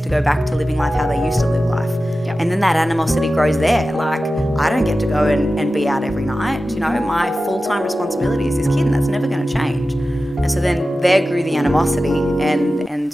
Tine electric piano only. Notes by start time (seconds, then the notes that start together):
0.36 F#4 D#5
0.79 B4 G#5
0.95 A#4 F#5
1.22 F#4 D#5
1.35 A#2 E3 G#4
1.40 C#5
3.06 D#3 A#3 G4
3.11 C5
3.17 C#5
3.94 A#4 G5
4.22 G4 D#5
4.65 C#5
4.78 G#3 D#4 F#4
4.82 B4
5.20 G#3 D#4 F#4
5.25 B4
6.94 B4 G#5
7.22 A#4 F#5
7.37 G#4 F5
7.66 F#4 D#5
7.80 F4 C#5
8.08 D#4 B4
8.21 C#3 C#4 F4
8.25 B4
8.64 C#3 C#4 F4
8.68 B4
10.37 G#4 F5
10.65 D#5
10.80 F4 C#5
11.08 D#4 B4
11.51 B3 G#4
11.63 F#3 C#4 F4
11.68 A#4
12.06 F#3 C#4 F4
12.11 A#4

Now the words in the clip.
to go back to living life how they used to live life. Yep. And then that animosity grows there. Like I don't get to go and, and be out every night. You know, mm-hmm. my full time responsibility is this kid, and that's never going to change. And so then there grew the animosity, and and